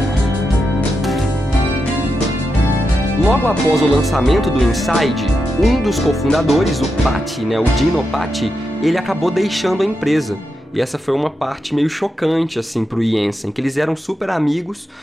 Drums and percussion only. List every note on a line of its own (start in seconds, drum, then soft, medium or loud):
0.17 kick loud
0.17 hi-hat pedal medium
0.17 open hi-hat medium
0.34 hi-hat pedal medium
0.51 kick medium
0.51 hi-hat pedal medium
0.51 open hi-hat medium
0.85 snare medium
0.85 clap medium
0.85 hi-hat pedal medium
0.85 open hi-hat medium
1.19 hi-hat pedal medium
1.19 open hi-hat medium
1.52 kick loud
1.52 hi-hat pedal medium
1.52 open hi-hat medium
1.87 clap medium
1.87 hi-hat pedal medium
1.87 open hi-hat medium
2.03 open hi-hat medium
2.20 snare loud
2.20 clap medium
2.20 hi-hat pedal medium
2.20 open hi-hat medium
2.38 hi-hat pedal medium
2.55 kick medium
2.55 hi-hat pedal medium
2.55 open hi-hat medium
2.72 open hi-hat medium
2.89 kick medium
2.89 hi-hat pedal medium
2.89 open hi-hat medium
3.06 hi-hat pedal medium
3.23 kick medium
3.23 hi-hat pedal medium
3.23 open hi-hat medium
3.58 snare medium
3.58 clap medium
3.58 hi-hat pedal medium
3.58 open hi-hat medium
3.92 hi-hat pedal medium
3.92 open hi-hat medium
4.26 kick loud
4.26 hi-hat pedal medium
4.26 open hi-hat medium
4.60 kick medium
4.60 clap medium
4.60 hi-hat pedal medium
4.60 open hi-hat medium
4.94 snare loud
4.94 clap medium
4.94 hi-hat pedal medium
4.94 open hi-hat medium
5.28 kick medium
5.28 hi-hat pedal medium
5.28 open hi-hat medium
5.45 snare soft
5.45 open hi-hat medium
5.63 kick medium
5.63 snare medium
5.97 snare medium
6.31 snare medium
6.31 clap medium
6.48 snare medium
6.65 snare loud
6.82 snare loud
6.99 kick loud
6.99 snare medium
6.99 clap medium
7.67 kick loud
7.67 clap medium
7.67 crash medium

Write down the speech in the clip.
Logo após o lançamento do Inside, um dos cofundadores, o Patti, né, o Dino Patti, ele acabou deixando a empresa. E essa foi uma parte meio chocante assim pro Jensen, que eles eram super amigos,